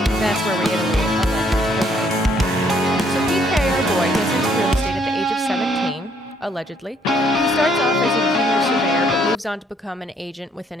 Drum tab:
CC |----------------|----------------|x---------------|----------------|
HH |o-o-o-o-o-o-o-o-|o-o-o-o-o-o-o-o-|----------------|----------------|
SD |----o-------o---|----o-------o---|----------------|----------------|
BD |o-----o-o-o----o|o-------o-------|o---------------|----------------|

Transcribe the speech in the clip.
That's where we get a little alleged. Okay. Okay. So PK, our boy, gets into real estate at the age of 17, allegedly. He starts off as a junior surveyor, but moves on to become an agent within